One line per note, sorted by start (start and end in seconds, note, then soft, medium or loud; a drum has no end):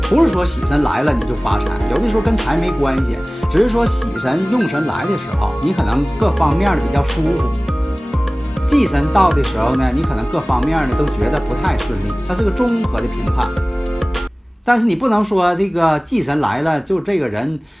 0.00 0.28 A#1 medium
0.00 5.29 C3 medium
0.00 0.60 G3 medium
0.00 0.59 A#3 medium
0.00 2.94 D#4 medium
0.00 0.14 D#6 medium
0.00 cross-stick loud
0.00 clap loud
0.00 shaker medium
0.19 0.38 C4 medium
0.19 0.38 D#4 medium
0.19 0.38 A#4 medium
0.19 shaker medium
0.33 0.59 C2 medium
0.33 0.44 D#6 medium
0.33 kick loud
0.33 cross-stick loud
0.33 closed hi-hat medium
0.33 shaker medium
0.49 shaker medium
0.62 0.88 F1 loud
0.62 5.29 F3 medium
0.62 2.96 G#3 medium
0.62 0.82 D#4 loud
0.62 0.82 F4 medium
0.62 0.82 G#4 loud
0.62 0.82 D#6 loud
0.62 kick loud
0.62 shaker medium
0.78 shaker medium
0.92 closed hi-hat medium
0.92 shaker soft
1.07 1.46 F1 loud
1.07 1.26 D#4 medium
1.07 1.26 F4 medium
1.07 1.26 G#4 medium
1.07 1.17 C6 medium
1.07 kick loud
1.07 shaker medium
1.21 cross-stick loud
1.21 shaker medium
1.37 shaker medium
1.51 1.77 G#1 loud
1.51 1.70 D#4 medium
1.51 1.70 F4 medium
1.51 1.71 G#4 medium
1.51 1.61 D#6 medium
1.51 closed hi-hat medium
1.51 shaker medium
1.66 cross-stick medium
1.66 shaker medium
1.80 2.20 F1 loud
1.80 2.21 D#4 loud
1.80 2.22 F4 medium
1.80 2.22 G#4 loud
1.80 shaker medium
1.96 cross-stick loud
1.96 shaker medium
2.10 closed hi-hat medium
2.10 shaker soft
2.25 2.70 F1 loud
2.25 2.43 D#4 medium
2.25 2.44 F4 medium
2.25 2.44 G#4 medium
2.25 kick medium
2.25 shaker medium
2.39 cross-stick loud
2.39 clap medium
2.39 shaker medium
2.54 2.73 D#4 medium
2.54 2.73 F4 medium
2.54 2.73 G#4 medium
2.54 shaker medium
2.68 2.99 G1 loud
2.68 2.79 D#6 medium
2.68 closed hi-hat medium
2.68 shaker soft
2.84 shaker medium
2.98 3.24 F1 loud
2.98 5.31 A3 medium
2.98 3.17 C4 loud
2.98 3.17 F4 medium
2.98 7.65 F4 medium
2.98 3.18 A4 loud
2.98 3.08 F6 loud
2.98 kick loud
2.98 shaker medium
3.14 shaker medium
3.27 closed hi-hat medium
3.27 shaker soft
3.43 3.88 F1 loud
3.43 3.61 C4 medium
3.43 3.61 F4 medium
3.43 3.61 A4 medium
3.43 3.52 C6 medium
3.43 kick loud
3.43 shaker medium
3.57 cross-stick loud
3.57 shaker medium
3.72 shaker medium
3.86 4.12 A1 loud
3.86 4.06 C4 medium
3.86 4.06 F4 medium
3.86 4.06 A4 medium
3.86 3.97 D#6 medium
3.86 kick loud
3.86 closed hi-hat medium
3.86 shaker medium
4.02 4.11 D#6 medium
4.02 cross-stick medium
4.02 shaker medium
4.16 4.26 F6 medium
4.61 4.70 G6 medium
4.74 4.85 F6 medium
5.04 5.14 D#6 medium
5.33 5.59 A#1 loud
5.33 7.66 C#3 medium
5.33 7.66 G#3 medium
5.33 10.00 A#3 medium
5.33 5.53 C#4 loud
5.33 5.53 G#4 medium
5.33 5.53 A#4 loud
5.33 5.53 C#6 loud
5.33 kick loud
5.33 shaker medium
5.49 shaker medium
5.63 closed hi-hat medium
5.63 shaker soft
5.78 6.16 G#1 medium
5.78 5.96 C#4 medium
5.78 5.97 G#4 medium
5.78 5.97 A#4 medium
5.78 5.88 A#5 medium
5.78 kick loud
5.78 shaker medium
5.92 cross-stick medium
5.92 shaker medium
6.08 shaker medium
6.21 6.47 C#2 loud
6.21 6.41 C#4 medium
6.21 6.41 G#4 medium
6.21 6.41 A#4 medium
6.21 6.32 C#6 medium
6.21 closed hi-hat medium
6.21 shaker soft
6.21 shaker medium
6.37 cross-stick medium
6.37 shaker medium
6.51 6.91 A#1 loud
6.51 6.92 C#4 medium
6.51 6.92 G#4 medium
6.51 6.92 A#4 loud
6.51 shaker medium
6.66 cross-stick loud
6.66 shaker medium
6.80 closed hi-hat medium
6.80 shaker soft
6.80 shaker medium
6.96 7.34 G#1 loud
6.96 7.14 C#4 medium
6.96 7.14 G#4 medium
6.96 7.14 A#4 medium
6.96 kick loud
6.96 shaker medium
7.09 cross-stick loud
7.09 clap loud
7.09 shaker medium
7.25 7.43 C#4 medium
7.25 7.44 G#4 medium
7.25 7.44 A#4 medium
7.25 shaker medium
7.39 7.65 A#1 medium
7.39 7.50 C#6 medium
7.39 closed hi-hat medium
7.39 shaker medium
7.55 shaker medium
7.68 7.94 C2 loud
7.68 14.28 C3 medium
7.68 10.02 G3 medium
7.68 7.88 C4 loud
7.68 7.88 D#4 medium
7.68 12.35 D#4 medium
7.68 7.88 A#4 loud
7.68 7.79 D#6 loud
7.68 kick loud
7.68 shaker medium
7.84 shaker medium
7.98 closed hi-hat medium
7.98 shaker soft
8.13 8.52 A#1 loud
8.13 8.32 C4 medium
8.13 8.32 D#4 medium
8.13 8.32 A#4 medium
8.13 8.23 C6 medium
8.13 kick loud
8.13 shaker medium
8.27 cross-stick loud
8.27 shaker medium
8.43 shaker medium
8.56 8.83 C#2 loud
8.56 8.76 C4 medium
8.56 8.76 D#4 medium
8.56 8.76 A#4 medium
8.56 8.67 D#6 medium
8.56 kick loud
8.56 closed hi-hat medium
8.56 shaker soft
8.56 shaker medium
8.72 8.82 C#6 medium
8.72 cross-stick medium
8.72 shaker medium
8.86 9.26 C2 loud
8.86 9.27 C4 medium
8.86 9.27 D#4 medium
8.86 9.27 A#4 loud
8.86 8.97 D#6 medium
8.86 kick medium
8.86 shaker medium
9.01 shaker medium
9.15 closed hi-hat medium
9.15 shaker soft
9.15 shaker medium
9.31 9.69 A#1 loud
9.31 9.49 C4 medium
9.31 9.49 D#4 medium
9.31 9.40 F6 medium
9.31 kick loud
9.31 cross-stick loud
9.31 shaker medium
9.45 9.55 D#6 medium
9.45 cross-stick loud
9.45 clap loud
9.45 shaker medium
9.60 9.79 C4 medium
9.60 9.79 D#4 medium
9.60 9.79 A#4 medium
9.60 shaker medium
9.74 10.00 C2 medium
9.74 9.85 D#6 medium
9.74 kick loud
9.74 cross-stick medium
9.74 closed hi-hat medium
9.74 shaker soft
9.90 shaker medium
10.03 10.30 F1 loud
10.03 14.28 F3 medium
10.03 12.37 G#3 medium
10.03 10.23 D#4 medium
10.03 10.23 F4 medium
10.03 10.23 G#4 loud
10.03 10.23 D#6 loud
10.03 kick loud
10.03 shaker medium
10.19 shaker medium
10.33 closed hi-hat medium
10.33 shaker soft
10.48 10.87 F1 medium
10.48 10.67 D#4 medium
10.48 10.67 F4 medium
10.48 10.67 G#4 medium
10.48 10.58 C6 medium
10.48 kick loud
10.48 shaker medium
10.63 cross-stick loud
10.63 shaker medium
10.78 shaker medium
10.92 11.18 G#1 loud
10.92 11.11 D#4 medium
10.92 11.12 F4 medium
10.92 11.12 G#4 medium
10.92 11.02 D#6 medium
10.92 closed hi-hat medium
10.92 shaker medium
11.08 cross-stick medium
11.08 shaker medium
11.21 11.61 F1 loud
11.21 11.62 D#4 loud
11.21 11.63 F4 medium
11.21 11.63 G#4 loud
11.21 shaker medium
11.37 cross-stick loud
11.37 shaker medium
11.51 closed hi-hat medium
11.51 shaker soft
11.51 shaker medium
11.66 12.11 F1 loud
11.66 11.85 D#4 medium
11.66 11.85 F4 medium
11.66 11.85 G#4 medium
11.66 kick medium
11.66 shaker medium
11.80 cross-stick medium
11.80 clap medium
11.80 shaker medium
11.96 shaker soft
12.10 12.41 G1 loud
12.10 12.20 D#6 medium
12.10 closed hi-hat medium
12.10 shaker soft
12.25 shaker medium
12.39 12.65 F1 loud
12.39 14.28 A3 medium
12.39 12.58 C4 loud
12.39 12.59 F4 medium
12.39 14.28 F4 medium
12.39 12.59 A4 loud
12.39 12.49 F6 loud
12.39 kick loud
12.39 shaker medium
12.55 shaker medium
12.68 closed hi-hat medium
12.68 shaker soft
12.84 13.29 F1 loud
12.84 13.02 C4 medium
12.84 13.02 F4 medium
12.84 13.03 A4 medium
12.84 12.93 C6 medium
12.84 kick loud
12.84 shaker medium
12.98 cross-stick loud
12.98 shaker medium
13.14 shaker medium
13.27 13.53 A1 loud
13.27 13.47 C4 medium
13.27 13.47 F4 medium
13.27 13.47 A4 medium
13.27 13.38 D#6 medium
13.27 kick loud
13.27 closed hi-hat medium
13.27 shaker medium
13.27 shaker soft
13.43 13.52 F6 medium
13.43 cross-stick medium
13.43 shaker medium
13.56 13.96 F1 loud
13.56 13.98 C4 loud
13.56 13.98 F4 medium
13.56 13.98 A4 loud
13.56 13.67 F6 medium
13.56 kick loud
13.56 shaker medium
13.72 shaker medium
13.86 closed hi-hat medium
13.86 shaker medium
14.01 14.28 F1 medium
14.01 14.20 C4 medium
14.01 14.20 F4 medium
14.01 14.20 A4 medium
14.01 14.11 D#6 medium
14.01 kick loud
14.01 cross-stick loud
14.01 shaker medium
14.15 14.26 F6 medium
14.15 cross-stick loud
14.15 clap loud
14.15 shaker medium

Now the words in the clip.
不是说喜神来了你就发财，有的时候跟财没关系，只是说喜神用神来的时候，你可能各方面的比较舒服。忌神到的时候呢，你可能各方面呢都觉得不太顺利。它是个综合的评判。但是你不能说这个忌神来了，就这个人